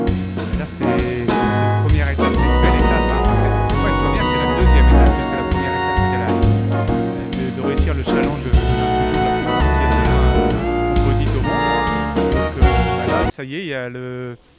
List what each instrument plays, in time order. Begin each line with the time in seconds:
0.07 upright bass F#2, kick, hi-hat pedal, ride
0.37 snare
0.53 upright bass F2, kick, ride
0.81 grand piano D#3 F#3 A#3 C#4 D#4, trombone section D#3 F#3 C#4 F4, ride
0.98 upright bass D#2, kick, hi-hat pedal, ride
1.27 trombone section B2 D#3 G#3, trumpet section F#4 B4 D#5 G#5, muted upright bass stroke, snare, ride
1.43 upright bass G#2
1.89 upright bass D#2, kick, hi-hat pedal, ride
2.18 grand piano G#3 A#3 B3 D#4 F#4, trombone section C#4, trumpet section A#4 D#5 F#5 C#6, snare, ride
2.34 upright bass B1, trombone section D#3 F#3 B3, trumpet section F#4 D#5 A#5 B5, kick, ride
2.62 trombone section F#3 A#3 B3 G#4, snare
2.79 upright bass A#1, trombone section A#2 D#3 F#3, grand piano G#3 A#3 B3 D#4 F#4, trumpet section F#4 B4 D#5 A#5, kick, hi-hat pedal, ride
3.08 trombone section F#3 G#3 B3 G#4, ride
3.25 upright bass G#1, trombone section B2 D#3 G#3, trumpet section F#4 B4 D#5 G#5, kick, ride
3.69 upright bass F#1, trombone section D#3 F#3 C#4, trumpet section B4 F#5 A#5, kick, hi-hat pedal, ride
3.74 trumpet section C#6
3.97 trombone section F#3 A#3 B3 G#4, ride
4.15 upright bass C#2, trombone section D#3 F#3 B3, trumpet section F#4 D#5 B5, kick, ride
4.19 trumpet section A#5
4.45 trombone section F#3 A#3 B3 G#4
4.60 upright bass B1, trombone section F#3, trumpet section B4 D#5, kick, hi-hat pedal, ride
4.64 trombone section D#3 A#3, trumpet section F#4 A#5
4.90 trombone section D#3 F#3 C#4 F#4, grand piano F#3 A#3 C#4 D#4 F4, ride
4.94 trombone section B2 D#3 G#3, trumpet section F#4 B4 D#5 G#5
5.06 upright bass D#2, trumpet section F#4 C#5 F5 A#5, kick, ride
5.10 trombone section C#3 F#3 A#3
5.51 upright bass F2, trumpet section F#4 C#5 F5 A#5, kick, hi-hat pedal, ride
5.56 trombone section C#3 A#3 F#4
5.97 upright bass F#2, kick, ride
6.27 grand piano F#3 A#3 C#4 D#4 F4, snare
6.42 upright bass G#2, kick, hi-hat pedal, ride
6.70 trombone section D#3 F#3 C#4 F4, ride
6.87 upright bass A#2, grand piano F#3 A#3 C#4 D#4 F4, kick, ride
7.18 muted upright bass stroke
7.32 upright bass F#2, kick, hi-hat pedal, ride
7.63 grand piano F#3 A#3 C#4 D#4 G#4
7.77 upright bass D#2, kick, ride
8.05 trombone section D#3 F#3 C#4 F4, grand piano F#3 A#3 C#4 D#4 F4, muted upright bass stroke, snare
8.23 upright bass C#2, kick, hi-hat pedal, ride
8.53 trombone section A3 D#4 F#4, trumpet section D#4 A4 B4 F#5, muted upright bass stroke, kick, crash
8.68 upright bass B1
9.14 upright bass A1, kick, hi-hat pedal, ride
9.43 trombone section D#3 F#3 A3 B3 F#4, trumpet section A4 D#5 F#5 B5
9.59 upright bass C#2, trombone section D#3 F#3 A3, trumpet section F#4 B4 D#5 A5, kick, ride
9.90 snare
10.05 upright bass B1, trombone section A3 D#4 F#4, trumpet section D#4 A4 B4 F#5, kick, snare, hi-hat pedal, ride
10.34 grand piano G#3 A#3 D4 F4 A#4, kick
10.50 upright bass A#1, trombone section G#3 D4 F4, trumpet section D4 G#4 A#4 F5, kick, ride
10.96 upright bass G#1, kick, hi-hat pedal, ride
11.26 snare, ride
11.41 upright bass A#1, trombone section D3 F3 A#3, trumpet section G#4 D5 F5 A#5, kick
11.69 trombone section D3 G#3 A#3 F4
11.87 upright bass D2, kick, hi-hat pedal, ride
12.15 grand piano F#3 C#4 D#4 F4 A#4, snare, ride
12.31 upright bass D#2, trombone section F#3 A#3 D#4, trumpet section C#4 F#4 A#4 D#5, kick, ride
12.61 trombone section A#3 C#4 F#4, trumpet section C#4 F#4 A#4 F5, kick, crash
12.77 upright bass F2, hi-hat pedal
13.07 trombone section F#3 G#3 A#3 B3 D#4 F#4 A#4, trumpet section C#4 F#4 A#4 D#5, snare, ride
13.22 upright bass G#2, trombone section B3 D#4 F#4, trumpet section D#4 A#4 B4 F#5, kick, ride